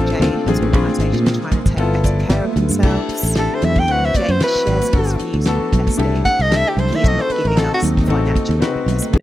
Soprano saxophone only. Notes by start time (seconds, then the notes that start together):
3.39 A4
3.55 C5
3.65 E5
3.80 G5
3.91 F#5
4.06 E5
4.16 D5
4.32 C5
4.44 B4
6.25 F#5
6.42 D#5
6.56 E5
6.69 G4
6.80 C5
6.96 E5
7.08 D#5
7.21 C5
7.32 B4
7.47 A#4
7.59 A4
7.74 F#4